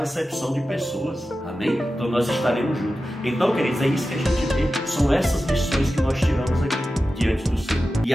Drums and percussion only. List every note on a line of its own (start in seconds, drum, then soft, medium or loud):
4.26 kick loud
4.26 closed hi-hat medium
4.26 crash loud
4.50 closed hi-hat medium
4.75 clap loud
4.75 closed hi-hat medium
4.87 closed hi-hat medium
4.99 kick loud
4.99 closed hi-hat medium
5.24 kick medium
5.24 closed hi-hat medium
5.49 closed hi-hat medium
5.73 clap loud
5.73 closed hi-hat medium
5.98 kick medium
5.98 closed hi-hat medium
6.10 closed hi-hat medium
6.22 kick loud
6.22 closed hi-hat medium
6.47 closed hi-hat medium
6.72 clap loud
6.72 closed hi-hat medium
6.84 closed hi-hat medium
6.96 kick loud
6.96 closed hi-hat medium
7.21 kick medium
7.21 closed hi-hat medium
7.46 kick medium
7.46 closed hi-hat medium
7.70 clap loud
7.70 closed hi-hat medium
7.95 closed hi-hat medium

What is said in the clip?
acepção de pessoas. Amém? Então nós estaremos juntos. Então, queridos, é isso que a gente vê. São essas lições que nós tiramos aqui diante do Senhor. E